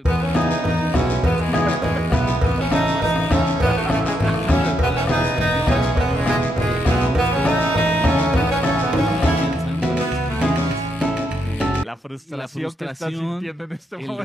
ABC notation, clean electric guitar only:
X:1
M:4/4
L:1/8
Q:1/4=203
K:E
V:1 name="Clean electric guitar"
z2 [B,EG] z3 [B,EF] z | z2 [B,EG] z3 [B,EB] z | z2 [CEA] z3 [CEA] z | z2 [CEA] z3 [CEF] z |
z2 [B,EG] z3 [B,EG] z | z2 [B,EG] z3 [B,EF] z | z2 [CEA] z3 [CEA] z | z2 [CEA] z3 [CEA] z |
z2 [B,EF] z3 [CEG] z | z2 [CEA] z3 [CFA] z |]